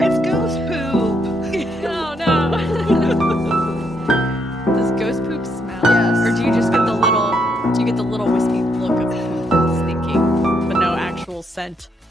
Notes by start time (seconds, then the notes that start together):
Already playing: B2 D#3 F#3 B3 F#5
0.01 E5
0.33 E2
0.94 G3 B3 E4
2.27 E1 E2 E6
2.89 G3 B3 E4
3.20 D6
3.51 E6
4.08 C2 G6
4.67 G3 C4 E4
5.83 A#1 A#2 F#6
6.44 F#3 A#3 E4
6.74 E6
7.03 C#6
7.32 B5
7.64 B1 B2
8.26 B1 B2
8.89 F#3 B3 D#4
9.51 E1 E2 E6
10.14 G3 B3 E4
10.44 D6
10.75 E6